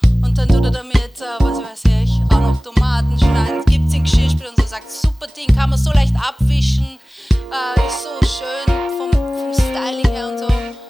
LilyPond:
<<
  \new Staff \with { instrumentName = "Clean electric guitar" } { \time 4/4 \key bes \minor \tempo 4 = 66 r8 <des' f' bes'>16 r8. <des' f' bes'>16 r8. <des' f' bes'>16 r8. <des' f' bes'>16 <des' f' bes'>16 | r1 | r8 <des' f' bes'>16 r8. <des' f' bes'>16 r8. <des' f' bes'>16 r8. <des' f' bes'>16 r16 | }
  \new Staff \with { instrumentName = "Reed electric piano" } { \time 4/4 \key bes \minor r1 | r1 | r8 <des' f' bes'>16 r8. <des' f' bes'>16 r8. <des' f' bes'>16 <f' bes'>16 r8 <des' f' bes'>16 r16 | }
  \new Staff \with { instrumentName = "Tenor saxophone" } { \time 4/4 \key bes \minor r1 | r1 | r4. f'8 des'8 c'8 bes8. r16 | }
  \new Staff \with { instrumentName = "Horn section" } { \time 4/4 \key bes \minor r1 | r1 | <des bes f'>2.~ <des bes f'>8 r8 | }
  \new Staff \with { instrumentName = "Fingered electric bass" } { \clef bass \time 4/4 \key bes \minor bes,,8 bes,,16 r4 r16 bes,,8 c,16 r16 des,8 d,16 r16 | ees,8 ees,16 r4 r16 c,8 bes,,16 r16 c,8 r8 | r1 | }
  \new DrumStaff \with { instrumentName = "Drums" } \drummode { \time 4/4 <hh bd>8 <hh bd>16 hh16 <hh bd ss>16 hh16 <hh bd>16 hh16 <hh bd>8 <hh bd ss>16 hh16 <hh bd ss>8 <hho bd>16 hh16 | <hh bd>8 <hh bd>16 hh16 <hh bd ss>16 hh16 <hh bd>16 hh16 <hh bd>8 <hh bd>16 hh16 r4 | <hh bd>8 <hh bd>16 hh16 <hh bd ss>16 hh16 <hh bd>16 hh16 <hh bd>8 <hh bd>16 hh16 <hh bd ss>8 <hho bd>16 hh16 | }
>>